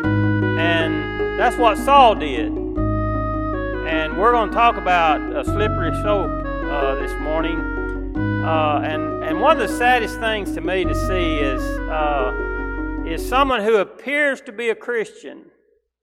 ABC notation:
X:1
M:7/4
L:1/8
Q:1/4=156
K:G#m
V:1 name="Oboe"
B2 B2 G8 z2 | d4 c B A B F F G3 z | e4 d c B c G2 A3 z | B3 z d2 c2 B4 z2 |
d4 c B A6 z2 |]
V:2 name="Kalimba"
D D F D F2 G F D B, B, C D F | D2 C D F F D B, D B,2 C D F | E B, C D C2 E G F C D C F C | D2 C D F F D B, D B,2 C D F |
E B, C D C2 E G F C D C F C |]
V:3 name="Upright bass" clef=bass
G,,,12- G,,,2 | G,,,12- G,,,2 | F,,,12- F,,,2 | G,,,12- G,,,2 |
F,,,12- F,,,2 |]